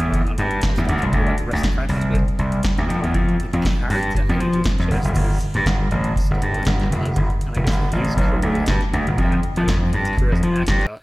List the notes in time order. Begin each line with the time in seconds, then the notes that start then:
Already playing: E2
0.00 closed hi-hat
0.13 kick, closed hi-hat
0.27 closed hi-hat
0.38 G2, closed hi-hat
0.51 closed hi-hat
0.61 kick, snare, closed hi-hat
0.76 E2, snare, closed hi-hat
0.89 D2, closed hi-hat
1.02 C2, closed hi-hat
1.13 D2, kick, closed hi-hat
1.27 closed hi-hat
1.38 closed hi-hat
1.51 D2, closed hi-hat
1.63 kick, snare, closed hi-hat
1.89 C2, open hi-hat
2.01 closed hi-hat
2.14 kick, closed hi-hat
2.28 closed hi-hat
2.39 C2, closed hi-hat
2.52 closed hi-hat
2.63 kick, snare, closed hi-hat
2.78 D2, snare, closed hi-hat
2.89 F2, closed hi-hat
3.03 E2, closed hi-hat
3.14 F2, kick, closed hi-hat
3.29 closed hi-hat
3.40 closed hi-hat
3.53 F2, closed hi-hat
3.65 kick, snare, closed hi-hat
3.90 G2, open hi-hat
4.03 closed hi-hat
4.15 kick, closed hi-hat
4.29 F2, closed hi-hat
4.40 F3, closed hi-hat
4.53 closed hi-hat
4.64 kick, snare, closed hi-hat
4.79 F2, closed hi-hat
4.90 G1, kick, open hi-hat
5.04 F1, closed hi-hat
5.15 G1, kick, closed hi-hat, crash
5.30 closed hi-hat
5.41 closed hi-hat
5.54 G2, closed hi-hat
5.66 G1, kick, snare, closed hi-hat
5.91 A1, closed hi-hat
6.04 closed hi-hat
6.16 kick, closed hi-hat
6.31 G1
6.42 G2, closed hi-hat
6.54 closed hi-hat
6.65 G1, kick, snare, closed hi-hat
6.80 snare, closed hi-hat
6.92 F1, closed hi-hat
7.06 closed hi-hat
7.16 G1, kick, closed hi-hat
7.30 closed hi-hat
7.41 closed hi-hat
7.55 F1, closed hi-hat
7.67 G1, kick, snare, closed hi-hat
7.92 A1, closed hi-hat
8.05 closed hi-hat
8.17 B1, kick, closed hi-hat
8.42 D2, closed hi-hat
8.55 closed hi-hat
8.66 G2, kick, snare, closed hi-hat
8.81 snare, closed hi-hat
8.93 D2, closed hi-hat
9.07 G1, closed hi-hat
9.18 F2, kick, closed hi-hat
9.32 closed hi-hat
9.43 closed hi-hat
9.56 F3, closed hi-hat
9.68 F2, kick, snare, closed hi-hat
9.93 G2, closed hi-hat
10.05 closed hi-hat
10.18 kick, closed hi-hat
10.32 F2
10.43 F3, closed hi-hat
10.56 closed hi-hat
10.67 G2, kick, snare, closed hi-hat
10.81 snare, closed hi-hat